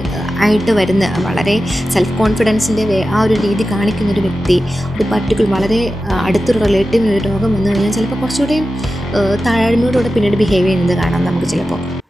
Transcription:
0.05 F1 F2 C3 F3, kick, crash
0.60 ride
1.15 snare, ride
1.70 F1 F2 C3 F3, kick, ride
2.25 kick, ride
2.81 ride
3.35 A#1 A#2 F3 A#3, snare, ride
3.90 F1 F2 C3 F3, ride
4.45 F1 F2 C3, kick, ride
5.00 C2 C3 G3 C4, ride
5.28 kick
5.55 F1 F2 C3, snare, ride
6.10 F1 F2 C3 F3, kick, ride
6.64 kick, ride
7.20 F1 F2 C3, ride
7.75 C2 C3 G3 C4, snare, ride
8.29 ride
8.83 F1 F2 C3 F3, kick, ride
9.39 ride
9.93 snare, ride
10.48 F1 F2 C3 F3, kick, ride
11.03 kick, ride
11.57 ride
11.87 snare

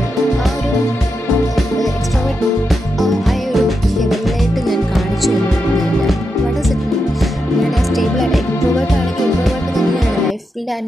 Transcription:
Already playing: D3 A3 A#3 C4 F4
0.03 closed hi-hat
0.17 C4 D4 A4, closed hi-hat, tambourine, muted conga
0.30 A#1 D4 A4, closed hi-hat, tambourine
0.45 A4, kick, snare, tambourine, high conga
0.59 A#1 A#2 F3, closed hi-hat
0.72 A#2 C4 D4 A4, open hi-hat, tambourine
0.87 closed hi-hat
1.01 kick, closed hi-hat, tambourine, muted conga
1.29 A#1 C4 D4 A4, closed hi-hat, tambourine, low conga
1.42 closed hi-hat, tambourine
1.58 kick, snare, tambourine, high conga
1.71 C4 D4 A4, closed hi-hat, high conga
1.85 F#1, closed hi-hat, tambourine
2.00 A#2 F3, closed hi-hat, tambourine
2.13 G1 G2 D3 G3, kick, closed hi-hat, tambourine
2.27 snare
2.41 A#3 F4 A4, closed hi-hat, tambourine, muted conga
2.55 G1 F4, closed hi-hat
2.70 F4 A4, kick, snare, tambourine, high conga
2.85 G1 G2 D3
2.98 G2 A#3 F4 A4, closed hi-hat, tambourine
3.12 closed hi-hat, low conga
3.26 G2, kick, snare, tambourine, muted conga
3.41 tambourine
3.54 D2 A#3 F4 A4, snare, tambourine, low conga
3.69 G1, snare
3.82 G2, kick, tambourine, high conga
3.96 C2 A#3 F4 A4, high conga
4.11 snare, tambourine
4.23 G#1 G2 D3, snare
4.39 A1 A2 E3 G3 A3 C#4 G4, kick, closed hi-hat
4.52 E4 G4, snare
4.66 C#4 E4 G4, closed hi-hat, muted conga
4.81 A1, closed hi-hat
4.95 A2 E3, kick, snare, high conga
5.10 A1, closed hi-hat
5.23 A2 C#4 E4 G4, open hi-hat
5.36 E4 G4, closed hi-hat, low conga
5.51 kick, closed hi-hat, muted conga
5.64 A1 C#4 E4 G4, closed hi-hat
5.79 A2 E3, closed hi-hat, low conga
5.93 C2 C#4 E4 G4, closed hi-hat
6.07 A2 E3, kick, snare, high conga
6.21 high conga
6.35 C#2 C#4 E4 G4, closed hi-hat
6.50 E4 G4, closed hi-hat
6.63 D2 D3 F3 A3 C4 F4, kick, closed hi-hat, muted conga
6.78 E4 F4, snare, closed hi-hat
6.92 C4 E4 F4, closed hi-hat, muted conga
7.06 D2, closed hi-hat
7.21 D3 A3, kick, snare, high conga
7.36 D2, closed hi-hat
7.48 D3 C4 E4 F4, open hi-hat
7.62 E4 F4, closed hi-hat, low conga
7.77 F2, kick, closed hi-hat, muted conga
7.90 C4 E4 F4, closed hi-hat
8.05 D2 D3 A3, closed hi-hat, low conga
8.18 C4 E4 F4, closed hi-hat
8.34 E4 F4, kick, snare, high conga
8.47 D3 A3, closed hi-hat, high conga
8.61 E2 C4 E4 F4, closed hi-hat
8.77 closed hi-hat
8.89 F2 D#3 F3 C4, kick, closed hi-hat, tambourine, muted conga
9.04 D#4 G4, closed hi-hat
9.18 A3 D#4 G4, closed hi-hat, tambourine, muted conga
9.31 F2, closed hi-hat, tambourine
9.46 F3, kick, snare, tambourine, high conga
9.60 F2, closed hi-hat
9.74 F3 A3 D#4 G4, open hi-hat, tambourine
9.88 D#4 G4, closed hi-hat, low conga
10.02 kick, closed hi-hat, tambourine, muted conga
10.17 A3 D#4 G4, closed hi-hat, tambourine

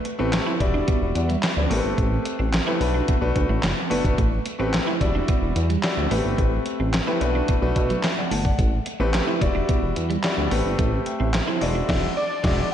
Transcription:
0.05 muted clean electric guitar stroke, closed hi-hat
0.19 A1 A3 C4 G4 B4
0.33 snare, clap, closed hi-hat
0.46 E4
0.60 E1 G3 E4 F#4 D5, muted clean electric guitar stroke, kick, closed hi-hat
0.74 D4
0.88 B3, kick, closed hi-hat
1.02 E1
1.15 E2 D5 F#5, muted clean electric guitar stroke, closed hi-hat
1.29 G3 E5, closed hi-hat
1.43 snare, clap, closed hi-hat
1.57 D2 B4 D5
1.70 A1 A3 C4 G4 A#4, open hi-hat
1.77 B4
1.84 G1
1.98 A1 A3, kick, closed hi-hat
2.25 muted clean electric guitar stroke, closed hi-hat
2.39 A1 C4
2.53 snare, clap, closed hi-hat
2.66 A3 C4 E4 G4 B4
2.80 B1 A3 D4 F#4 B4, muted clean electric guitar stroke, open hi-hat
2.94 D4
3.08 B3, kick, closed hi-hat
3.21 B1 A3 D4 F#4 B4
3.36 D2, muted clean electric guitar stroke, kick, closed hi-hat
3.49 A1 A3
3.63 F#1, snare, clap, closed hi-hat
3.90 F#1 A3 B3 D4 F#4 B4, open hi-hat
4.05 G1, kick, closed hi-hat
4.18 A1 A3, kick, closed hi-hat
4.46 muted clean electric guitar stroke, closed hi-hat
4.59 A1 A3 C4 G4 B4
4.74 snare, clap, closed hi-hat
4.87 E4
5.00 E1 G3 E4 F#4 D5, muted clean electric guitar stroke, kick, closed hi-hat
5.15 D4
5.28 B3, kick, closed hi-hat
5.42 E1
5.56 E2, muted clean electric guitar stroke, closed hi-hat
5.70 G3, closed hi-hat
5.83 G3 E4 F#4 D5, snare, clap, closed hi-hat
5.97 D2
6.10 A1 A3 B3 G4 B4, open hi-hat
6.17 C4
6.25 G1
6.38 A1 A3, kick, closed hi-hat
6.66 muted clean electric guitar stroke, closed hi-hat
6.80 A1 C4
6.94 snare, clap, closed hi-hat
7.07 A3 C4 E4 G4 B4
7.20 B1 A3 D4 F#4 B4, muted clean electric guitar stroke, closed hi-hat
7.35 D4
7.48 B3, kick, closed hi-hat
7.62 B1 A3 D4 F#4 B4
7.76 B2, muted clean electric guitar stroke, kick, closed hi-hat
7.90 F#3, closed hi-hat
8.03 E5, snare, clap, closed hi-hat
8.17 D5 F#5
8.31 G1 A3 F#5 A5, open hi-hat
8.45 D5 F#5, kick
8.59 A1 A3, kick, closed hi-hat
8.86 muted clean electric guitar stroke, closed hi-hat
9.00 A1 A3 C4 G4 B4
9.14 snare, clap, closed hi-hat
9.27 E4
9.41 E1 G3 E4 F#4 D5, muted clean electric guitar stroke, kick, closed hi-hat
9.55 D4
9.69 B3, kick, closed hi-hat
9.83 E1
9.96 E2, muted clean electric guitar stroke, closed hi-hat
10.10 G3, closed hi-hat
10.23 G3 E4 F#4 D5, snare, clap, closed hi-hat
10.38 D2
10.51 A1 A3 C4 G4 B4, open hi-hat
10.66 G1
10.78 A1 A3, kick, closed hi-hat
11.06 E5 G5, muted clean electric guitar stroke, closed hi-hat
11.20 A1 C4 C5 E5
11.34 snare, clap, closed hi-hat
11.47 E4 A4 C5
11.61 E1 G#3 E4 F#4 D5, muted clean electric guitar stroke, open hi-hat
11.75 D4
11.88 E1 G#3 E4 F#4 D5, kick, snare, crash
12.17 D5
12.43 E1 G#3 E4 F#4 D5, kick, snare, crash

